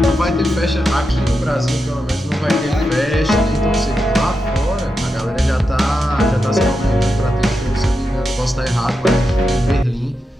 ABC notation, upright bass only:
X:1
M:4/4
L:1/16
Q:"Swing 16ths" 1/4=73
K:C#dor
V:1 name="Upright bass" clef=bass
C,, C,,4 B,,,4- B,,, F,,2 z4 | F,,,8 E,,,2 C,,4 G,,,2- | G,,, G,,,4 F,,,4- F,,, A,,, z F,,,4 |]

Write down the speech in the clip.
Não vai ter festa, aqui no Brasil pelo menos, não vai ter Vai. festa nem tão cedo. Lá fora, a galera já tá, já tá se movimentando pra ter show, se eu não me engano, posso estar errado, mas acho que foi em Berlim